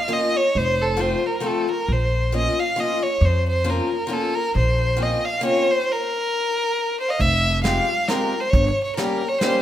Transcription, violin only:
0.00 0.15 F5 medium
0.13 0.38 D#5 medium
0.36 0.59 C#5 medium
0.57 0.83 C5 medium
0.82 1.02 A4 medium
1.00 1.28 C5 medium
1.26 1.48 A#4 medium
1.47 1.69 A4 medium
1.71 1.94 A#4 medium
1.92 2.35 C5 medium
2.37 2.61 D#5 medium
2.60 2.81 F5 medium
2.80 3.04 D#5 medium
3.03 3.26 C#5 medium
3.25 3.46 C5 medium
3.49 3.71 C5 medium
3.70 4.15 A#4 medium
4.13 4.36 A4 medium
4.35 4.55 A#4 medium
4.57 5.04 C5 medium
5.03 5.27 D#5 medium
5.25 5.45 F5 medium
5.46 5.73 C#5 medium
5.71 5.93 C5 medium
5.92 7.00 A#4 medium
7.00 7.10 C5 medium
7.08 7.22 D#5 medium
7.08 7.12 F5 soft
7.21 7.63 E5 medium
7.64 8.10 F5 medium
8.08 8.42 A#4 medium
8.40 8.52 C5 medium
8.50 8.83 C#5 medium
8.84 8.95 C#5 medium
8.97 9.30 A#4 medium
9.29 9.40 C#5 medium
9.39 9.61 C5 medium

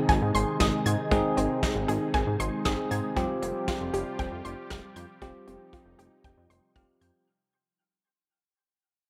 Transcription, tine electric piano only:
0.00 1.07 C4 medium
0.00 1.07 D#4 medium
0.00 1.07 G#4 medium
1.11 2.62 C4 medium
1.11 2.62 D#4 medium
1.11 2.62 G#4 medium
2.65 3.15 C4 medium
2.65 3.17 D#4 soft
2.65 3.17 G#4 medium
3.16 5.18 C4 medium
3.16 5.18 F4 medium
3.16 5.18 G4 medium
5.22 6.73 C4 medium
5.22 6.73 F4 medium
5.22 6.73 G4 medium
6.76 7.27 C4 medium
6.76 7.27 F4 soft
6.76 7.27 G4 medium

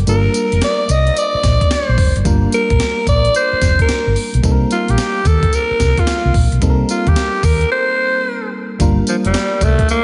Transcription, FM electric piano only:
0.06 2.21 G3 medium
0.06 2.21 A#3 medium
0.06 2.22 D4 medium
0.06 2.22 F4 medium
0.06 2.22 A#4 medium
2.24 4.39 G3 medium
2.24 4.39 A#3 medium
2.24 4.40 D4 medium
2.24 4.40 F4 medium
2.24 4.40 A#4 medium
4.43 6.57 G3 medium
4.43 6.58 A#3 medium
4.43 6.58 C4 medium
4.43 6.58 D#4 medium
4.43 4.53 A4 medium
4.52 6.62 A#4 medium
6.61 8.76 G3 medium
6.61 8.76 A#3 medium
6.61 8.76 C4 medium
6.61 8.76 D#4 medium
6.61 6.71 A4 medium
6.70 8.80 A#4 medium
8.79 10.03 G3 medium
8.79 10.03 A#3 medium
8.79 10.03 D4 medium
8.79 10.03 F4 medium
8.79 10.03 A#4 medium

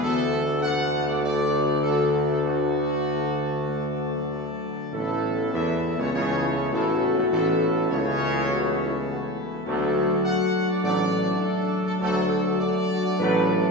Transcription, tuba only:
0.02 4.57 D2 loud
4.93 5.50 A1 loud
5.54 5.95 E2 loud
5.99 6.12 C#2 loud
6.14 6.69 C#2 loud
6.72 7.14 A1 loud
7.17 7.24 A1 loud
7.32 7.87 A1 loud
7.91 9.34 C#2 loud
9.67 10.15 D2 loud
10.83 11.32 A1 loud
12.01 12.51 D2 loud
13.20 13.68 A1 loud

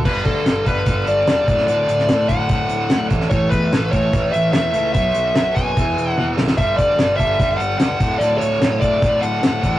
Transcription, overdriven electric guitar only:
0.04 0.44 G2 medium
0.04 0.44 D3 medium
0.04 0.45 G3 loud
0.45 0.64 G2 medium
0.45 0.65 D3 medium
0.45 0.65 G3 medium
0.65 0.84 G2 medium
0.65 0.85 D3 medium
0.65 0.86 G3 medium
0.86 1.26 G2 medium
0.86 1.27 D3 medium
0.86 1.27 G3 medium
1.27 1.46 G2 medium
1.27 1.47 D3 medium
1.27 1.47 G3 medium
1.47 1.66 D2 medium
1.47 1.67 A2 medium
1.47 1.67 D3 medium
1.67 2.08 D2 medium
1.67 2.09 A2 medium
1.67 2.09 D3 medium
2.09 2.28 D2 medium
2.09 2.29 A2 medium
2.09 2.30 D3 medium
2.29 2.49 D2 medium
2.29 2.49 A2 medium
2.29 2.50 D3 medium
2.50 2.89 D2 medium
2.50 2.90 A2 medium
2.50 2.91 D3 medium
2.91 3.10 D2 medium
2.91 3.11 A2 medium
2.91 3.11 D3 medium
3.11 3.30 D2 medium
3.11 3.30 A2 medium
3.11 3.31 D3 medium
3.31 3.70 A2 medium
3.31 3.71 E3 medium
3.31 3.72 A3 loud
3.72 3.91 A2 medium
3.72 3.92 E3 medium
3.72 3.92 A3 medium
3.92 4.12 A2 medium
3.92 4.12 E3 medium
3.92 4.13 A3 medium
4.13 4.52 A2 medium
4.13 4.52 E3 medium
4.13 4.53 A3 medium
4.53 4.73 A2 medium
4.53 4.73 E3 medium
4.53 4.74 A3 medium
4.74 4.93 A2 medium
4.74 4.93 E3 medium
4.74 4.94 A3 medium
4.94 5.34 B2 medium
4.94 5.35 F#3 medium
4.94 5.36 B3 loud
5.35 5.54 B2 medium
5.35 5.55 F#3 medium
5.35 5.55 B3 medium
5.55 5.75 B2 medium
5.55 5.75 F#3 medium
5.55 5.75 B3 medium
5.76 6.16 E2 medium
5.76 6.16 B2 medium
5.76 6.17 E3 loud
6.17 6.36 E2 medium
6.17 6.36 B2 medium
6.17 6.37 E3 medium
6.37 6.56 E2 medium
6.37 6.56 B2 medium
6.37 6.57 E3 medium
6.57 6.97 G2 medium
6.57 6.98 D3 medium
6.57 6.98 G3 medium
6.98 7.17 G2 medium
6.98 7.18 D3 medium
6.98 7.19 G3 medium
7.19 7.37 G2 medium
7.19 7.38 D3 medium
7.19 7.39 G3 medium
7.38 7.78 G2 medium
7.38 7.79 D3 medium
7.38 7.79 G3 loud
7.79 7.99 G2 medium
7.79 7.99 D3 medium
7.79 7.99 G3 medium
8.00 8.18 D2 medium
8.00 8.19 A2 medium
8.00 8.20 D3 medium
8.19 8.59 D2 medium
8.19 8.60 A2 medium
8.19 8.60 D3 loud
8.60 8.80 D2 medium
8.60 8.80 A2 medium
8.60 8.81 D3 medium
8.81 9.00 D2 medium
8.81 9.01 A2 medium
8.81 9.02 D3 medium
9.01 9.42 D2 medium
9.01 9.43 A2 medium
9.01 9.43 D3 medium
9.43 9.62 D2 medium
9.43 9.62 A2 medium
9.43 9.63 D3 medium
9.63 9.79 D2 medium
9.63 9.79 A2 medium
9.63 9.79 D3 medium

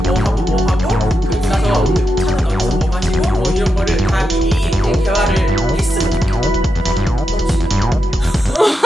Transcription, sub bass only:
0.05 0.15 F#1 loud
0.16 0.26 F#1 medium
0.47 0.58 F#1 loud
0.58 0.68 F#1 medium
0.90 1.00 F#1 medium
1.01 1.11 F#1 medium
1.32 1.43 F#1 loud
1.43 1.53 F#1 medium
1.75 1.85 F#1 loud
1.86 1.96 F#1 medium
2.17 2.28 F#1 loud
2.29 2.38 F#1 medium
2.60 2.71 E1 medium
2.71 2.81 E1 medium
3.03 3.13 E1 loud
3.14 3.24 E1 medium
3.45 3.56 E1 loud
3.56 3.66 E1 medium
3.88 3.98 E1 loud
3.99 4.09 E1 medium
4.30 4.41 E1 medium
4.41 4.51 E1 medium
4.73 4.83 E1 loud
4.84 4.94 E1 medium
5.15 5.26 E1 loud
5.27 5.36 E1 medium
5.58 5.68 E1 loud
5.69 5.79 E1 medium
6.00 6.11 E1 loud
6.12 6.22 E1 medium
6.43 6.54 E1 loud
6.54 6.64 E1 medium
6.86 6.96 E1 loud
6.97 7.07 E1 medium
7.28 7.39 E1 loud
7.39 7.49 E1 medium
7.71 7.81 E1 loud
7.82 7.92 E1 medium
8.13 8.24 E1 loud
8.24 8.34 E1 medium

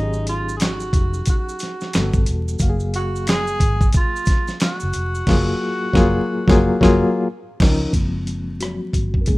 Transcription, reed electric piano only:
0.00 1.89 F#3 medium
0.00 1.90 C#4 medium
0.00 1.90 D#4 medium
0.00 1.95 G4 medium
0.00 1.94 G#4 medium
1.94 2.60 G3 medium
1.94 2.61 B3 medium
1.94 2.61 F#4 medium
1.94 2.61 A4 medium
2.60 5.23 F#3 medium
2.60 5.23 A#3 medium
2.60 2.70 F#4 medium
2.60 5.24 F5 medium
2.69 5.27 G#4 medium
5.27 5.51 F#3 loud
5.27 5.52 A#3 medium
5.27 5.52 F4 medium
5.27 5.53 G#4 loud
5.94 6.18 F#3 loud
5.94 6.18 A#3 loud
5.94 6.19 F4 medium
5.94 6.19 G#4 loud
6.48 6.69 F#3 medium
6.48 6.69 A#3 loud
6.48 6.70 F4 medium
6.48 6.71 G#4 loud
6.81 7.02 F#3 loud
6.81 7.03 A#3 loud
6.81 7.03 F4 medium
6.81 7.04 G#4 medium
7.61 7.85 F3 medium
7.61 7.85 C#4 medium
7.61 7.85 D#4 medium
7.61 7.85 A#4 loud
7.94 8.41 F3 soft
7.94 8.41 G#3 soft
7.94 8.42 A#3 soft
7.94 8.42 C4 medium
8.60 9.19 F#3 medium
8.60 9.18 F#4 medium
9.21 9.27 A#4 medium
9.27 9.38 D#3 soft
9.27 9.38 G#3 medium
9.27 9.38 A#3 soft
9.27 9.38 C#4 soft
9.27 9.38 G#4 medium

